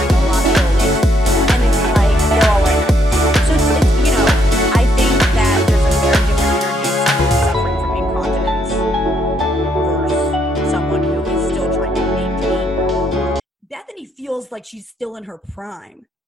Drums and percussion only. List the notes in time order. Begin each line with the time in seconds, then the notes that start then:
0.10 kick, ride
0.33 open hi-hat
0.56 kick, clap, ride
0.80 open hi-hat
1.03 kick, ride
1.26 open hi-hat
1.49 kick, clap, ride
1.73 open hi-hat
1.84 cross-stick
1.96 kick, ride
2.19 open hi-hat
2.42 kick, clap, ride
2.66 open hi-hat
2.89 kick, ride
3.12 open hi-hat
3.35 kick, clap, ride
3.59 open hi-hat
3.70 cross-stick
3.82 kick, ride
4.05 open hi-hat
4.28 kick, clap, ride
4.52 open hi-hat
4.75 kick, ride
4.98 open hi-hat
5.21 kick, clap, ride
5.45 open hi-hat
5.56 cross-stick
5.68 kick, ride
5.91 open hi-hat
6.14 kick, clap, ride
6.38 open hi-hat
6.61 ride
6.84 open hi-hat
7.07 clap, high tom, ride
7.19 high tom
7.31 open hi-hat, mid tom
7.42 cross-stick, mid tom
7.77 open hi-hat
8.24 open hi-hat
8.70 open hi-hat
9.17 open hi-hat
9.63 open hi-hat
10.10 open hi-hat
10.56 open hi-hat
11.03 open hi-hat
11.50 open hi-hat
11.96 open hi-hat
12.43 open hi-hat
12.89 open hi-hat
13.36 open hi-hat